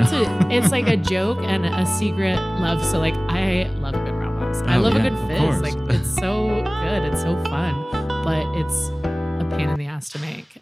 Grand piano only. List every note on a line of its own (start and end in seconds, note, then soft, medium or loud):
0.00 0.12 A3 medium
0.00 0.13 D4 medium
0.00 0.13 F#4 medium
0.00 0.13 A4 medium
0.25 1.06 A3 medium
0.25 1.06 D4 medium
0.25 1.06 F#4 medium
0.25 1.07 B4 medium
1.37 1.72 A3 medium
1.37 1.72 D4 medium
1.37 1.72 F#4 medium
1.37 1.72 A4 medium
1.85 2.20 A3 medium
1.85 2.20 D4 medium
1.85 2.20 F#4 medium
1.85 2.20 A4 medium
2.33 3.25 A2 medium
2.33 2.68 B3 medium
2.33 2.68 C#4 medium
2.33 2.68 E4 medium
2.33 2.68 A4 medium
2.81 3.62 B3 medium
2.81 3.62 C#4 medium
2.81 3.62 E4 medium
2.81 3.62 F#4 medium
3.93 4.27 B3 medium
3.93 4.28 C#4 medium
3.93 4.28 E4 medium
3.93 4.28 A4 loud
4.40 4.75 B3 medium
4.40 4.75 C#4 medium
4.40 4.76 E4 medium
4.40 4.76 B4 medium
4.88 5.81 B2 medium
4.88 5.23 B3 medium
4.88 5.23 D4 medium
4.88 5.23 F#4 medium
4.88 5.23 A4 medium
5.35 6.17 B3 medium
5.35 6.17 D4 medium
5.35 6.17 F#4 medium
5.35 6.17 A4 medium
6.48 6.83 B3 medium
6.48 6.83 D4 medium
6.48 6.83 F#4 medium
6.48 6.83 A4 medium
6.97 7.11 B3 medium
6.97 7.11 D4 medium
6.97 7.13 F#4 medium
6.97 7.13 A4 medium
7.13 8.05 E3 medium
7.13 7.76 B3 medium
7.13 7.77 D4 medium
7.13 7.77 E4 medium
7.13 7.77 G4 medium
7.92 8.73 B3 medium
7.92 8.73 D4 medium
7.92 8.73 E4 medium
7.92 8.73 G4 medium
9.04 9.38 B3 medium
9.04 9.39 D4 medium
9.04 9.39 E4 medium
9.04 9.39 G4 loud
9.04 9.34 E5 medium
9.36 9.66 G5 medium
9.51 9.76 B3 medium
9.51 9.76 D4 medium
9.51 9.76 E4 medium
9.51 9.76 G4 medium
9.68 9.76 B5 medium